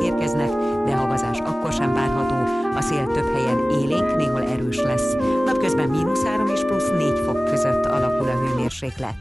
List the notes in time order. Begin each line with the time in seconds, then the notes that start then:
0.01 A#3 D5
0.06 D#4 F4 A#4
0.12 G5
0.50 G#4
0.92 G4
1.36 D#4
1.72 A#3 C#4
1.78 D#4 F4
1.84 G4
2.64 G4
3.07 A#4
3.44 A#3 C4
3.49 D#4 F4 C5
3.55 G#4
3.92 D#5
4.78 D5
5.15 G#3 C4
5.20 D#4 F4 C5
5.27 G#4
5.63 A#4
5.89 G#4
6.06 C5
6.49 D5
6.87 A#3
6.93 D#4 F4
6.99 G4
7.35 D#5
8.21 C5
8.57 A#3 C#4 A4
8.63 D#4 A#4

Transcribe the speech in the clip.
érkeznek, de havazás akkor sem várható. A szél több helyen élénk, néhol erős lesz. Napközben mínusz 3 és plusz 4 fok között alakul a hőmérséklet.